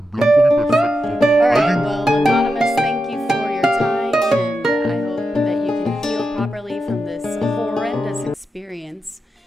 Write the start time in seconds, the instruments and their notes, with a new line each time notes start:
0.18 steel-string acoustic guitar A#2, resonator guitar played with a steel bar D5
0.50 steel-string acoustic guitar D4
0.69 steel-string acoustic guitar A#2, resonator guitar played with a steel bar F5
1.03 steel-string acoustic guitar G#3
1.21 steel-string acoustic guitar A#2 D4, resonator guitar played with a steel bar D5
1.55 steel-string acoustic guitar G#4, resonator guitar played with a steel bar F5
1.75 steel-string acoustic guitar C3
2.07 steel-string acoustic guitar D3, resonator guitar played with a steel bar G#5
2.25 steel-string acoustic guitar D#3 A#3 C#4 G4, resonator guitar played with a steel bar G5
2.60 steel-string acoustic guitar G4, resonator guitar played with a steel bar F5
2.77 steel-string acoustic guitar D#3, resonator guitar played with a steel bar G5
3.12 steel-string acoustic guitar C#4
3.29 steel-string acoustic guitar D#3 G4, resonator guitar played with a steel bar G5
3.63 steel-string acoustic guitar G4, resonator guitar played with a steel bar F5
3.80 steel-string acoustic guitar D#3 G4
4.13 steel-string acoustic guitar F4, resonator guitar played with a steel bar D#5
4.22 steel-string acoustic guitar G4
4.31 steel-string acoustic guitar A#2, resonator guitar played with a steel bar C#5
4.65 steel-string acoustic guitar D4, resonator guitar played with a steel bar A#4
4.85 steel-string acoustic guitar A#2
5.18 steel-string acoustic guitar G#3
5.35 steel-string acoustic guitar A#2 D4
5.69 steel-string acoustic guitar G#4
5.85 steel-string acoustic guitar A#2 C4
6.03 steel-string acoustic guitar D4
6.19 steel-string acoustic guitar G#4
6.38 steel-string acoustic guitar A#2
6.70 steel-string acoustic guitar D4
6.88 steel-string acoustic guitar A#2
7.24 steel-string acoustic guitar G#3
7.41 steel-string acoustic guitar A#2 D4
7.76 steel-string acoustic guitar G#4
7.93 steel-string acoustic guitar C3
8.26 steel-string acoustic guitar D3